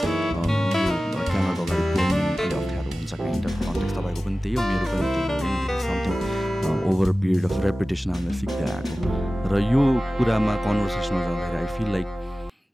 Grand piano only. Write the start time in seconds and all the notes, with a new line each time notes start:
0.03 E3 A#3 D#4 G#4
2.50 F3 C4 E4 A4
3.19 F3 C4 E4 G4
3.74 G3 D4 F4 A#4
4.98 G3 C4 E4 A#4
6.08 G3 C4 E4 A4
6.63 G3 C4 E4 A4
7.49 G3 C4 E4 A#4
8.47 G3 C4 E4 C5
8.97 F2 F3
9.03 G3 E4
9.09 A4
9.62 C5
9.68 E5
9.77 G5
9.86 C6
9.96 E6
10.07 G6
10.19 C7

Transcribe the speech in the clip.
यो क्यामेराको अगाडि बोल्नै अलिक अप्ठ्यारो हुन्छ काइन्ड अफ कन्टेक्स्ट तपाईँको पनि त्यही हो मेरो पनि त्यही हो होइन? This is something over a period of reputation हामीले सिक्दै आएको। र यो कुरामा कन्भर्सेसनमा जाँदाखेरि I feel like